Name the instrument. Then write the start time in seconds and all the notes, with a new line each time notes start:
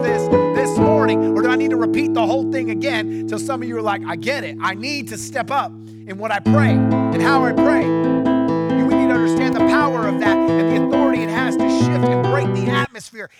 nylon-string guitar
Already playing: E3 B3 C#5
0.07 G#4
0.31 D4 B4
0.56 G#4
0.75 A2 C#4 E4
0.81 A4
6.46 A2
6.68 C4
6.91 C4 E4
7.12 E3
7.35 C4
7.57 C4 E4
7.81 E3
8.04 C4
8.25 C4 E4
8.48 E3
8.69 C4
8.91 C4 E4
9.15 E3
9.37 C4
9.59 C4 E4
9.81 E3
10.03 C4
10.25 C4 E4
10.48 E3
10.70 C4
10.92 C4 E4
11.15 E3
11.37 C4
11.59 C4 E4
11.80 B2
12.03 B3
12.23 B3 G4
12.44 G3
12.66 B3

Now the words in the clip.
this this morning? Or do I need to repeat the whole thing again till some of you are like, I get it. I need to step up in what I pray and how I pray. You, we need to understand the power of that and the authority it has to shift and break the atmosphere.